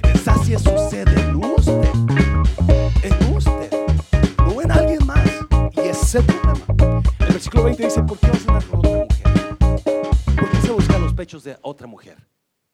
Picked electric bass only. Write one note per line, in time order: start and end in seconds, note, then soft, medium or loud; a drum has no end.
0.04 0.12 A#1 loud
0.30 0.38 G#1 medium
0.40 0.55 G1 medium
0.55 0.65 G#1 loud
0.65 0.86 A#1 loud
1.07 1.17 C#2 medium
1.17 1.37 D#2 loud
1.58 1.66 D#2 medium
1.68 1.80 A#2 loud
1.94 2.06 A#2 medium
2.09 2.17 C#3 loud
2.19 2.31 C#2 loud
2.34 2.42 D#2 loud
2.60 2.68 F2 medium
2.70 2.90 A#1 loud
3.11 muted picked electric bass stroke soft
3.21 3.41 C#2 loud
3.88 3.96 D#2 medium
4.13 4.21 C#2 loud
4.23 muted picked electric bass stroke soft
4.39 4.47 A#1 medium
4.64 4.75 G#1 loud
4.75 4.87 A#1 loud
5.16 5.24 G#1 medium
5.41 muted picked electric bass stroke soft
5.51 5.63 A#1 medium
6.02 muted picked electric bass stroke soft
6.18 6.26 C#2 loud
6.44 6.52 A#1 loud
6.69 6.77 G#1 loud
6.79 7.00 A#1 loud
7.20 muted picked electric bass stroke medium
7.46 muted picked electric bass stroke soft
7.56 7.68 C#2 medium
7.97 8.05 D#2 loud
8.23 8.31 C#2 medium
8.33 muted picked electric bass stroke soft
8.48 8.57 A#1 medium
8.74 8.84 G#1 medium
8.84 8.97 A#1 loud
9.25 9.33 G#1 medium
9.51 muted picked electric bass stroke soft
9.61 9.73 A#1 medium
10.12 muted picked electric bass stroke soft
10.27 10.36 C#2 medium
10.38 muted picked electric bass stroke medium
10.53 10.61 A#1 medium
10.79 10.87 G#1 loud
10.89 11.13 A#1 loud